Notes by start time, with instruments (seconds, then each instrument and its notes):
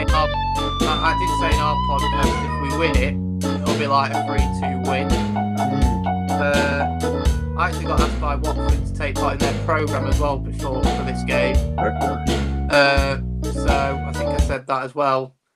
0.08 fingered electric bass F#1, lead electric guitar D5, kick, closed hi-hat
0.34 lead electric guitar A5
0.55 tonewheel organ C#4 D#4 A4, lead electric guitar D6, snare, closed hi-hat
0.79 fingered electric bass A1, snare, closed hi-hat
1.06 lead electric guitar B5
1.27 tonewheel organ D#4 A4, closed hi-hat
1.39 tonewheel organ C#4 D#4 A4
1.52 fingered electric bass B1, kick, closed hi-hat
1.98 tonewheel organ D#4 A4 B5, closed hi-hat
2.12 tonewheel organ C#4 D#4 A4 G#5
2.23 fingered electric bass D#2, tonewheel organ F#5, kick, snare, closed hi-hat
2.48 tonewheel organ D#5
2.70 tonewheel organ D#4 A4, closed hi-hat
2.84 tonewheel organ C#4 D#4 A4
2.94 fingered electric bass F#2, kick, closed hi-hat
3.41 tonewheel organ C#4 D#4 A4, snare, closed hi-hat
3.66 fingered electric bass A2, snare, closed hi-hat
4.10 upright piano F5, closed hi-hat
4.14 tonewheel organ D#4 A4, upright piano F#5
4.26 tonewheel organ C#4 D#4 A4
4.38 fingered electric bass F#2, upright piano A5, kick, closed hi-hat
4.62 upright piano F#5
4.84 tonewheel organ D#4 A4, upright piano F#5, closed hi-hat
4.98 tonewheel organ C#4 D#4 A4
5.10 fingered electric bass G#2, upright piano A5, kick, snare, closed hi-hat
5.36 upright piano F#5
5.55 tonewheel organ D#4 A4, upright piano F5, closed hi-hat
5.60 upright piano F#5
5.70 tonewheel organ C#4 D#4 A4
5.81 fingered electric bass F#2, upright piano A5, kick, closed hi-hat
6.06 upright piano F#5
6.28 tonewheel organ C#4 D#4 A4, upright piano F#5, closed hi-hat
6.53 fingered electric bass E2, upright piano A5, snare, closed hi-hat
6.80 upright piano F#5
7.00 tonewheel organ D#4 A4, upright piano B4, closed hi-hat
7.13 tonewheel organ C#4 D#4 A4
7.25 fingered electric bass D#2, kick, closed hi-hat
7.71 tonewheel organ D#4 A4, closed hi-hat
7.84 tonewheel organ C#4 D#4 A4
7.97 fingered electric bass B1, kick, snare, closed hi-hat
8.44 tonewheel organ D#4 A4, closed hi-hat
8.56 tonewheel organ C#4 D#4 A4
8.69 fingered electric bass F#1, kick, closed hi-hat
9.15 tonewheel organ C#4 D#4 A4, closed hi-hat
9.40 fingered electric bass G#1, snare, closed hi-hat
9.87 tonewheel organ D#4 A4, closed hi-hat
10.00 tonewheel organ C#4 D#4 B4
10.12 fingered electric bass A1, kick, closed hi-hat
10.59 tonewheel organ D#4 A4, closed hi-hat
10.72 tonewheel organ C#4 D#4 A4
10.83 fingered electric bass B1, upright piano F#5, kick, snare, closed hi-hat
11.30 tonewheel organ D#4 A4, upright piano D5, closed hi-hat
11.42 tonewheel organ C#4 D#4 A4
11.54 fingered electric bass D#2, kick, closed hi-hat
11.78 upright piano F#5
11.96 upright piano F5
12.01 tonewheel organ C#4 D#4 A4, upright piano F#5, closed hi-hat
12.26 fingered electric bass C#2, snare, closed hi-hat
12.70 tonewheel organ D#4 A4, muted fingered electric bass stroke, closed hi-hat
12.83 tonewheel organ C#4 D#4 A4
12.97 fingered electric bass B1, kick, closed hi-hat
13.43 tonewheel organ D#4 A4, closed hi-hat
13.55 tonewheel organ C#4 D#4 A4
13.68 fingered electric bass D#2, upright piano F#5, kick, snare, closed hi-hat
14.14 tonewheel organ D#4 B4, closed hi-hat
14.18 upright piano D5
14.25 tonewheel organ C#4 D#4 A4
14.38 fingered electric bass E2, kick, closed hi-hat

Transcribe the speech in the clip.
Our, I, did say in our podcast if we win it, it'll be like a three-two win. Mm. Uh, I actually got asked by Watford to take part in their program as well before for this game. Okay. Uh, so I think I said that as well.